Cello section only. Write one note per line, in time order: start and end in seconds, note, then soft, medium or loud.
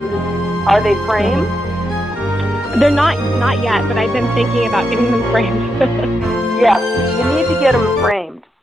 0.11 0.56 F2 medium
0.63 1.07 F2 medium
1.13 1.58 F2 medium
1.63 2.09 F2 medium
2.15 2.60 G2 medium
2.66 3.11 G2 medium
3.18 3.62 G2 medium
3.68 4.13 G2 medium
4.19 4.64 A#2 medium
4.70 5.14 A#2 medium
5.20 5.65 A#2 medium
5.70 6.15 A#2 medium
6.21 6.29 F2 medium
6.97 7.05 F2 loud
7.22 7.30 F2 medium
7.47 7.55 F2 medium
7.72 7.80 F2 loud
7.97 8.05 F2 medium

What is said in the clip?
They, are they framed? Mm-hmm. They're not not yet, but I've been thinking about getting them framed. yeah, you need to get them framed.